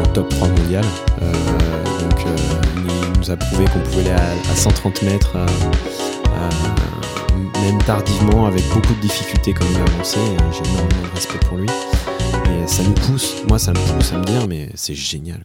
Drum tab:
CC |----------------|----------------|x---------------|----------------|
HH |x-oxx-oxx-oxx-ox|x-oxx-oxx-oxx-ox|x-oxx-oxx-oxx-ox|x-oxx-oxx-oxx-ox|
SD |----o-----r-o---|-o--or-r----o---|----o-----r-o---|----o--r----o---|
BD |o---o---o---o---|o---o---o---o---|o---o---o---o---|o---o---o---o---|

CC |----------------|----------------|----------------|
HH |x-oxx-oxx-oxx-ox|x-oxx-oxx-oxx-ox|x-oxx-oxx-oxx-ox|
SD |----o-----r-o---|----or-r----o---|----o-----r-o---|
BD |o---o---o---o---|o---o---o---o---|o---o---o---o---|